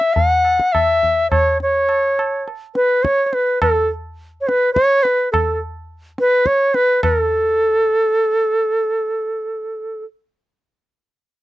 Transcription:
Already playing: E5
0.01 tabla te
0.14 F#5, tabla tin, tabla ge
0.45 tabla na
0.59 tabla ke
0.72 E5, tabla na, tabla ge
1.03 tabla ge
1.31 C#5, tabla na, tabla ge
1.60 C#5, tabla te
1.89 tabla na
2.19 tabla na
2.48 tabla tin
2.75 B4, tabla te
3.03 C#5, tabla ke
3.26 C#5
3.33 B4, tabla te
3.62 A4, tabla na, tabla ge
4.41 C#5
4.48 B4, tabla te
4.73 C#5, tabla ke
5.03 B4, tabla te
5.32 A4, tabla na, tabla ge
6.18 B4, tabla te
6.46 C#5, tabla ke
6.74 B4, tabla te
7.03 A#4, tabla na, tabla ge
7.20 A4

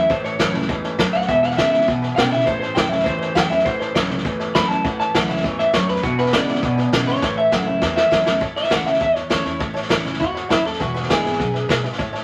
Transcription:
0.09 A1 A2 E3 C5 C#5 E5 A5, kick, snare
0.24 C#5 E5 A5, snare
0.39 D2 A2 E3 F#3 A3 C#4 E4 C#5 E5 A5, kick, snare, hi-hat pedal
0.54 C#2 C#4 E4 C#5 E5 A5, snare
0.62 snare
0.69 E2 G#2 A2 E3 C#5 E5 A5, kick, snare
0.84 C#5 E5 A5, snare
0.99 E2 F#2 A2 F#3 C#5 E5 A5, kick, snare, hi-hat pedal
1.13 D2 C#5 E5 F#5 A5, snare
1.21 snare
1.28 E1 E2 B2 B4 E5 G#5, kick, snare
1.43 B4 E5 F#5 G#5, snare
1.51 snare
1.57 E2 C#3 D3 G#3 B3 E4 B4 E5 G#5, kick, snare, hi-hat pedal
1.72 G#1 B3 E4 B4 E5 G#5, snare
1.81 snare
1.88 B1 E2 B2 B4 E5 G#5, kick, snare
2.02 B4 E5 G#5, snare
2.16 B1 E2 C#3 D3 G#3 B3 E4 B4 E5 G5 G#5, kick, snare, hi-hat pedal
2.31 B1 B3 E4 B4 E5 G#5, snare
2.40 snare
2.46 A1 A2 E3 C5 C#5 E5 A5, kick, snare
2.60 C5 C#5 E5 A5, snare
2.75 D2 A2 E3 F#3 A3 C#4 E4 C#5 E5 G5 A5, kick, snare, hi-hat pedal
2.89 C#2 C#4 E4 C#5 E5 A5, snare
2.99 snare
3.04 E2 A2 E3 C5 C#5 E5 A5, kick, snare
3.20 C5 C#5 E5 A5, snare
3.35 E2 A2 E3 F#3 A3 C#4 E4 C#5 E5 G5 A5, kick, snare, hi-hat pedal
3.50 E2 C#4 E4 C#5 E5 G#5, snare
3.59 snare
3.65 A1 A2 E3 C5 C#5 E5 F#5, kick, snare
3.80 C5 C#5 E5 A5, snare
3.94 D2 A2 E3 F#3 A3 C#4 E4 C#5 E5 B5, kick, snare, hi-hat pedal
4.10 C#2 C#4 E4 C#5 E5 B5, snare
4.18 snare
4.25 E2 A2 E3 C#5 E5 G#5, kick, snare
4.40 C#5 E5 A5, snare
4.55 E2 A2 E3 F#3 A3 C#4 E4 C#5 E5 A5 B5, kick, snare, hi-hat pedal
4.68 E2 C#4 E4 C#5 E5 A5, snare
4.84 A1 A2 E3 C#5 E5 F#5 A5, kick, snare
4.99 C#5 E5 A5, snare
5.14 D2 A2 E3 F#3 A3 C#4 E4 C#5 E5 F#5 A5, kick, snare, hi-hat pedal
5.29 C#2 C#5 E5 B5, snare
5.37 snare
5.43 E2 G#2 A2 E3 C#5 E5 G#5, kick, snare
5.59 C#5 E5 A5, snare
5.73 E2 F#2 A2 F#3 C#5 E5 A5, kick, snare, hi-hat pedal
5.88 E2 B4 C#5 E5 A5, snare
5.96 snare
6.03 E1 E2 B2 F#4 B4 E5 G#5, kick, snare
6.18 B4 E5 G#5, snare
6.26 snare
6.33 E2 C#3 D3 G#3 B3 E4 B4 D5 E5 G#5, kick, snare, hi-hat pedal
6.47 G#1 B3 E4 B4 E5 F#5, snare
6.55 snare
6.62 B1 E2 B2 B4 E5 G#5, kick, snare
6.77 B4 E5 G#5, snare
6.92 B1 E2 C#3 G#3 B3 E4 B4 E5 G#5, kick, snare, hi-hat pedal
7.07 G#1 B4 C#5 E5 F#5, snare
7.15 snare
7.22 A2 E3 C#5 E5 A5, kick, snare
7.37 C#5 E5 A5
7.51 D2 A2 E3 F#3 A3 C#4 E4 C#5 E5 F#5 A5, kick, snare, hi-hat pedal
7.66 C#2 C#4 E4 C#5 E5 A5
7.82 E2 A2 E3 C#5 E5 A5, kick, snare
7.96 C#5 E5 A5, snare
8.11 E2 A2 E3 F#3 A3 C#4 E4 C#5 E5 A5, kick, snare, hi-hat pedal
8.26 E2 C#4 E4 C#5 E5 A5, snare
8.40 A1 A2 C#5 E5 A5, kick, snare
8.56 C#5 E5 A5, snare
8.63 snare
8.70 D2 E3 A3 C#4 E4 C#5 E5 F#5 G#5, kick, snare, hi-hat pedal
8.85 C#2 C#4 E4 C#5 E5 A5, snare
8.94 snare
9.00 E2 C#5 E5 A5, kick, snare
9.16 C#5 E5 A5, snare
9.30 E2 E3 A3 C#4 E4 C#5 E5 A5, kick, snare, hi-hat pedal
9.45 E2 C#4 E4 C#5 E5 A5, snare
9.59 A1 A2 C#5 E5 A5, kick, snare
9.74 C#5 E5 A5, snare
9.83 snare
9.89 D2 E3 A3 C#4 E4 C#5 E5 A5, kick, snare, hi-hat pedal
10.05 C#2 C#4 E4 C#5 E5 G#5, snare
10.13 snare
10.19 E2 G#2 F#4 C#5 E5 A5, kick, snare
10.35 C#5 E5 B5, snare
10.49 E2 F#2 E4 C#5 E5 A5, kick, snare, hi-hat pedal
10.65 D#2 A4 C#5 E5 A5, snare
10.73 snare
10.80 E1 E2 F#4 B4 E5 G#5, kick, snare
10.94 B4 E5 G#5, snare
11.03 snare
11.09 A1 D3 G#3 B3 E4 G#4 B4 E5 G#5, kick, snare, hi-hat pedal
11.23 G#1 B3 E4 B4 E5 G#5, snare
11.33 snare
11.38 B1 F#2 B4 E5 F#5, kick, snare
11.54 B4 E5 G#5, snare
11.69 B1 G#2 B4 E5 G#5, kick, snare, hi-hat pedal
11.84 G#1 B4 E5 G#5, snare
11.92 snare
11.98 A1 A2 C#5 E5 A5, kick, snare
12.13 C#5 E5 A5, snare

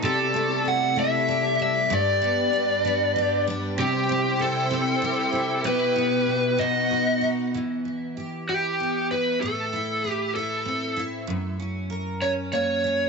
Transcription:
Already playing: A4
0.02 C3 G3 E4 G4 A4 D5
0.34 A3
0.65 E4 F#5
0.96 A3 E5
1.28 G4
1.59 E4 E5
1.90 G2 D4 G4 B4 D5
2.22 B3
2.53 D4
2.85 B3
3.16 G4
3.47 D4
3.78 C3 E4 G4 C5 G5
4.09 C4
4.39 E4 A4
4.71 C4
5.02 G4
5.33 E4
5.64 B2 B3 G4 B4
5.96 B3
6.27 E4
6.58 B2 B3 D#4 F#4 D#5 F#5
6.91 F#4
7.21 D#4
7.54 E3
7.85 E4
8.17 G4
8.49 E4 G4
8.80 B3
9.11 E4 B4
9.41 A2 A4
9.73 E4
10.04 B4
10.09 G4
10.35 E4 A4
10.65 C4
10.97 E4
11.27 F#2
11.60 C#4
11.90 A#4
12.21 C#4 C#5
12.53 A#3 C#5
12.84 C#4

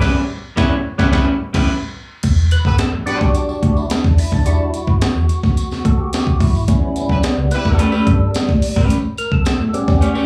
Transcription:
0.01 A1 G3 B3 C#4 E4 G4 B4, kick, snare, crash
0.56 A1 G3 B3 C#4 E4 G4 B4 C#5, kick, snare
0.98 A1 G3 B3 C#4 E4 G4 B4 C#5, kick, snare
1.11 A1 G3 B3 C#4 E4 G4 B4 C#5, kick, snare
1.53 A1 G3 C#4 E4 G4 B4, kick, snare, crash
2.23 E1, kick, closed hi-hat, crash, tambourine
2.51 B4, closed hi-hat, tambourine
2.65 G1 B3 G4 A4 B4, kick, tambourine
2.78 A4, snare, closed hi-hat, tambourine
2.93 A1
3.06 G3 B3 D4 F#4 G4 B4, snare, closed hi-hat, tambourine
3.21 B1, kick, snare, tambourine
3.35 closed hi-hat, tambourine
3.49 G4, tambourine
3.63 D2, kick, closed hi-hat
3.77 E4, tambourine
3.90 D4, snare, closed hi-hat, tambourine
4.04 E2, kick, snare
4.18 E4, open hi-hat, tambourine
4.32 D#1 D4, kick, snare, tambourine
4.45 E1 G3 D4 E4 F#4, closed hi-hat, tambourine
4.74 closed hi-hat, tambourine
4.87 G1, kick
5.01 muted fingered electric bass stroke, snare, closed hi-hat, tambourine
5.16 E2
5.29 closed hi-hat, tambourine
5.43 D2, kick, snare, tambourine
5.57 closed hi-hat, tambourine
5.71 muted fingered electric bass stroke, snare, tambourine
5.85 D2 A4, kick, closed hi-hat
5.99 G4
6.12 G4, snare, closed hi-hat, tambourine
6.27 kick
6.40 B1 E4, kick, open hi-hat, tambourine
6.54 G#1, tambourine
6.67 A1 G3 B3 C#4, kick, closed hi-hat, tambourine
6.82 E4
6.96 closed hi-hat, tambourine
7.09 B1 C#4 E4 G4 B4, kick
7.23 B3, snare, closed hi-hat, tambourine
7.38 C#2
7.51 E4 G4 B4, snare, closed hi-hat, tambourine
7.65 E2 A4, kick, snare
7.78 A3 C#4 G4 A4 B4, closed hi-hat, tambourine
7.92 A3 C#4 G4 B4, tambourine
8.07 G2, kick, closed hi-hat
8.34 snare, closed hi-hat, tambourine
8.49 A2, kick, snare
8.62 open hi-hat, tambourine
8.76 G#1 A3 C#4 G4 B4, kick, snare, tambourine
8.89 A1, closed hi-hat, tambourine
9.17 A#4, closed hi-hat, tambourine
9.32 B1 A4, kick
9.45 A4, muted fingered electric bass stroke, snare, closed hi-hat, tambourine
9.60 A2
9.73 G3 B3 C#4 G4, closed hi-hat, tambourine
9.88 E2, kick, snare, tambourine
10.01 A3 C#4 G4 C#5, closed hi-hat, tambourine
10.15 A3 C#4 G4 C#5, muted fingered electric bass stroke, tambourine

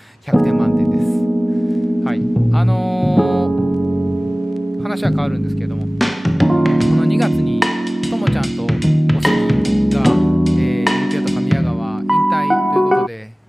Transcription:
0.33 G#1 F#3 A#3 B3 D#4 G#4
0.99 muted fingered electric bass stroke
2.21 muted fingered electric bass stroke
2.36 A#1
3.02 G#1
3.16 F#1 F#3 A3 C#4 E4 G#4
3.58 F#1
4.23 muted fingered electric bass stroke
4.79 muted fingered electric bass stroke
5.04 G#1
6.01 snare
6.25 F#1, high tom
6.40 D#2 F#3 A#3 C#4 D#4 E4, mid tom
6.50 F4
6.66 floor tom
6.81 kick, closed hi-hat
7.22 closed hi-hat
7.47 muted fingered electric bass stroke
7.62 cross-stick, closed hi-hat
7.87 closed hi-hat
8.03 muted fingered electric bass stroke, closed hi-hat
8.27 C#2, kick
8.43 closed hi-hat
8.69 muted fingered electric bass stroke, kick
8.82 D#2, closed hi-hat
9.09 kick
9.23 F#3 A#3 C#4 D#4, cross-stick, closed hi-hat
9.27 G#4
9.50 C#2, kick
9.65 C#2, closed hi-hat
9.91 closed hi-hat
10.05 E2 F#3 B3 D4 E4 F#4, kick, closed hi-hat
10.12 G3
10.46 closed hi-hat
10.72 muted fingered electric bass stroke
10.87 cross-stick, closed hi-hat
11.11 closed hi-hat
11.27 muted fingered electric bass stroke, closed hi-hat
11.51 E2, kick
12.10 B5
12.50 E4 F#5
12.76 F#4
12.91 G4 F#5

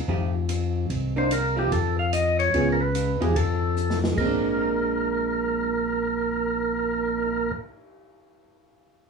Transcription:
0.08 F2 F3 A3 D#4 G4, kick
0.49 hi-hat pedal, ride
0.90 C2, kick, ride
1.16 D#3 A#3 D4 C5
1.31 A#4, hi-hat pedal, ride
1.57 F3 A3 D#4 G4
1.71 F2 A4, kick, ride
1.99 F5
2.13 D#5, hi-hat pedal, ride
2.39 C#5, ride
2.53 C#2 B3 F4 G#4, kick, ride
2.72 A#4
2.81 B4
2.95 hi-hat pedal, ride
3.20 E2 F3 A3 D#4 G4 G#4, ride
3.36 F2 A4, kick, ride
3.77 hi-hat pedal
3.90 snare
4.04 snare
4.13 A#1 G#3
4.17 C4 A#4, kick, crash
4.26 D4
4.44 cymbal swell

